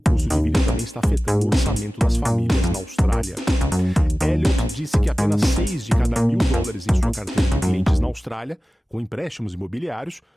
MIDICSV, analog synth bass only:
0, 0, Header, 1, 2, 480
1, 0, Start_track
1, 0, Tempo, 487805
1, 58, Time_signature, 4, 2, 24, 8
1, 9599, End_track
2, 0, Start_track
2, 0, Title_t, "Analog synth bass"
2, 0, Program_c, 0, 38
2, 57, Note_on_c, 0, 39, 103
2, 258, Note_off_c, 0, 39, 0
2, 299, Note_on_c, 0, 39, 91
2, 632, Note_off_c, 0, 39, 0
2, 670, Note_on_c, 0, 34, 95
2, 757, Note_off_c, 0, 34, 0
2, 1018, Note_on_c, 0, 44, 84
2, 1127, Note_off_c, 0, 44, 0
2, 1257, Note_on_c, 0, 44, 96
2, 1496, Note_on_c, 0, 48, 90
2, 1511, Note_off_c, 0, 44, 0
2, 1606, Note_off_c, 0, 48, 0
2, 1630, Note_on_c, 0, 32, 100
2, 1717, Note_off_c, 0, 32, 0
2, 1975, Note_on_c, 0, 46, 100
2, 2177, Note_off_c, 0, 46, 0
2, 2216, Note_on_c, 0, 46, 89
2, 2551, Note_off_c, 0, 46, 0
2, 2592, Note_on_c, 0, 41, 97
2, 2678, Note_off_c, 0, 41, 0
2, 2937, Note_on_c, 0, 42, 92
2, 3046, Note_off_c, 0, 42, 0
2, 3070, Note_on_c, 0, 46, 85
2, 3157, Note_off_c, 0, 46, 0
2, 3551, Note_on_c, 0, 37, 103
2, 3638, Note_off_c, 0, 37, 0
2, 3657, Note_on_c, 0, 42, 87
2, 3858, Note_off_c, 0, 42, 0
2, 3897, Note_on_c, 0, 39, 106
2, 4098, Note_off_c, 0, 39, 0
2, 4138, Note_on_c, 0, 39, 93
2, 4472, Note_off_c, 0, 39, 0
2, 4511, Note_on_c, 0, 34, 101
2, 4598, Note_off_c, 0, 34, 0
2, 4858, Note_on_c, 0, 44, 86
2, 4967, Note_off_c, 0, 44, 0
2, 5099, Note_on_c, 0, 44, 97
2, 5338, Note_on_c, 0, 48, 90
2, 5353, Note_off_c, 0, 44, 0
2, 5447, Note_off_c, 0, 48, 0
2, 5473, Note_on_c, 0, 32, 95
2, 5559, Note_off_c, 0, 32, 0
2, 5819, Note_on_c, 0, 46, 102
2, 6019, Note_off_c, 0, 46, 0
2, 6058, Note_on_c, 0, 46, 94
2, 6392, Note_off_c, 0, 46, 0
2, 6432, Note_on_c, 0, 41, 101
2, 6518, Note_off_c, 0, 41, 0
2, 6778, Note_on_c, 0, 42, 91
2, 6887, Note_off_c, 0, 42, 0
2, 6912, Note_on_c, 0, 46, 86
2, 6998, Note_off_c, 0, 46, 0
2, 7393, Note_on_c, 0, 37, 101
2, 7478, Note_off_c, 0, 37, 0
2, 7498, Note_on_c, 0, 42, 83
2, 7698, Note_off_c, 0, 42, 0
2, 7739, Note_on_c, 0, 39, 101
2, 7962, Note_off_c, 0, 39, 0
2, 9599, End_track
0, 0, End_of_file